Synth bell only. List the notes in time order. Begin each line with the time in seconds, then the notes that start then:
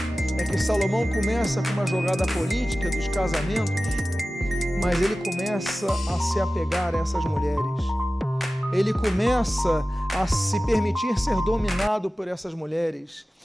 Already playing: C7
0.18 C7
0.39 A#6
0.60 A#6
0.82 C7
1.13 A#6
1.24 C7
1.87 D#7
2.51 C7
2.82 A#6
2.93 C7
3.56 C7
3.77 A#6
3.99 A#6
4.19 C7
4.51 A#6
4.62 C7
5.25 D#7
5.89 C6
6.20 A#5
6.31 C6
6.94 C6
7.15 A#5
7.36 A#5
7.57 C6
7.89 A#5
8.00 C6
8.63 D#6
9.26 C6
9.58 A#5
9.68 C6
10.32 C6
10.53 A#5
10.74 A#5
10.95 C6
11.27 A#5
11.38 C6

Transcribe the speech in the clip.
é que Salomão começa com uma jogada política dos casamentos, mas ele começa a se apegar a essas mulheres. ele começa a se permitir ser dominado por essas mulheres.